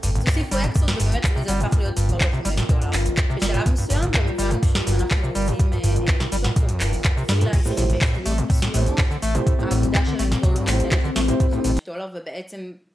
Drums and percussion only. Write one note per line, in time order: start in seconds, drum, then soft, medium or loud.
0.03 mid tom medium
0.03 open hi-hat loud
0.03 shaker medium
0.15 closed hi-hat soft
0.15 mid tom medium
0.15 shaker soft
0.27 kick loud
0.27 clap loud
0.27 shaker soft
0.40 shaker soft
0.51 open hi-hat loud
0.51 shaker medium
0.64 closed hi-hat soft
0.64 shaker soft
0.76 kick loud
0.76 closed hi-hat medium
0.76 shaker soft
0.88 snare medium
0.88 closed hi-hat medium
0.88 shaker soft
1.00 open hi-hat loud
1.00 shaker medium
1.12 closed hi-hat soft
1.12 shaker soft
1.24 kick loud
1.24 clap loud
1.24 open hi-hat medium
1.24 shaker soft
1.37 shaker soft
1.48 open hi-hat loud
1.48 shaker medium
1.60 closed hi-hat soft
1.60 shaker soft
1.72 kick loud
1.72 closed hi-hat medium
1.72 shaker soft
1.85 shaker soft
1.97 open hi-hat loud
1.97 shaker medium
2.09 closed hi-hat soft
2.09 mid tom medium
2.09 shaker soft
2.21 kick loud
2.21 clap loud
2.21 shaker soft
2.34 shaker soft
2.45 open hi-hat loud
2.45 shaker medium
2.57 snare medium
2.57 closed hi-hat medium
2.57 shaker soft
2.69 kick loud
2.69 closed hi-hat medium
2.69 shaker soft
2.82 closed hi-hat medium
2.82 shaker soft
2.93 clap medium
2.93 open hi-hat loud
2.93 shaker medium
3.06 closed hi-hat medium
3.06 shaker soft
3.17 kick loud
3.17 clap loud
3.17 closed hi-hat medium
3.17 shaker soft
3.30 shaker soft
3.42 snare medium
3.42 open hi-hat loud
3.42 shaker medium
3.54 closed hi-hat soft
3.54 shaker soft
3.66 kick loud
3.66 closed hi-hat medium
3.66 shaker soft
3.79 shaker soft
3.90 mid tom medium
3.90 open hi-hat loud
3.90 shaker medium
4.02 closed hi-hat medium
4.02 mid tom medium
4.02 shaker soft
4.14 kick loud
4.14 clap loud
4.14 shaker soft
4.27 shaker soft
4.39 open hi-hat medium
4.39 shaker medium
4.51 closed hi-hat medium
4.51 shaker soft
4.63 kick loud
4.63 closed hi-hat medium
4.63 shaker soft
4.75 snare medium
4.75 closed hi-hat medium
4.75 shaker soft
4.87 open hi-hat loud
4.87 shaker medium
4.99 closed hi-hat medium
4.99 shaker soft
5.11 kick loud
5.11 clap loud
5.11 open hi-hat medium
5.11 shaker soft
5.24 shaker soft
5.35 open hi-hat loud
5.35 shaker medium
5.48 closed hi-hat medium
5.48 shaker soft
5.59 kick loud
5.59 closed hi-hat medium
5.59 shaker soft
5.72 shaker soft
5.84 mid tom medium
5.84 open hi-hat loud
5.84 shaker medium
5.96 closed hi-hat medium
5.96 mid tom medium
5.96 shaker soft
6.08 kick loud
6.08 clap loud
6.08 shaker soft
6.20 snare medium
6.20 shaker soft
6.32 open hi-hat loud
6.32 shaker medium
6.44 snare medium
6.44 closed hi-hat medium
6.44 shaker soft
6.56 kick loud
6.56 closed hi-hat medium
6.56 shaker soft
6.69 closed hi-hat medium
6.69 shaker soft
6.80 clap medium
6.80 open hi-hat loud
6.80 shaker medium
6.93 open hi-hat medium
6.93 shaker soft
7.04 kick loud
7.04 clap loud
7.04 closed hi-hat medium
7.04 shaker soft
7.18 shaker soft
7.29 snare medium
7.29 open hi-hat loud
7.29 shaker medium
7.41 closed hi-hat medium
7.41 shaker soft
7.53 kick loud
7.53 closed hi-hat medium
7.53 crash medium
7.53 shaker soft
7.66 shaker soft
7.77 mid tom medium
7.77 open hi-hat loud
7.77 shaker medium
7.90 closed hi-hat medium
7.90 mid tom medium
7.90 shaker soft
8.01 kick loud
8.01 clap loud
8.01 shaker soft
8.14 shaker soft
8.26 open hi-hat loud
8.26 shaker medium
8.38 closed hi-hat medium
8.38 shaker soft
8.50 kick loud
8.50 closed hi-hat medium
8.50 shaker soft
8.62 snare medium
8.62 closed hi-hat medium
8.62 shaker soft
8.74 open hi-hat loud
8.74 shaker medium
8.86 closed hi-hat medium
8.86 shaker soft
8.98 kick loud
8.98 clap loud
8.98 open hi-hat medium
8.98 shaker soft
9.11 shaker soft
9.22 open hi-hat loud
9.22 shaker medium
9.35 closed hi-hat medium
9.35 shaker soft
9.47 kick loud
9.47 closed hi-hat medium
9.47 shaker soft
9.60 shaker soft
9.71 open hi-hat loud
9.71 shaker medium
9.83 closed hi-hat medium
9.83 mid tom medium
9.83 shaker soft
9.95 kick loud
9.95 clap loud
9.95 shaker soft
10.08 shaker soft
10.19 open hi-hat loud
10.19 shaker medium
10.32 snare medium
10.32 closed hi-hat medium
10.32 shaker soft
10.43 kick loud
10.43 closed hi-hat medium
10.43 shaker soft
10.56 closed hi-hat medium
10.56 shaker soft
10.67 clap medium
10.67 open hi-hat loud
10.67 shaker medium
10.80 closed hi-hat medium
10.80 shaker soft
10.92 kick loud
10.92 clap loud
10.92 closed hi-hat medium
10.92 shaker soft
11.05 shaker soft
11.16 snare medium
11.16 open hi-hat loud
11.16 shaker medium
11.28 closed hi-hat medium
11.28 shaker soft
11.40 kick loud
11.40 closed hi-hat medium
11.40 shaker soft
11.53 shaker soft
11.64 mid tom medium
11.64 open hi-hat loud
11.64 shaker medium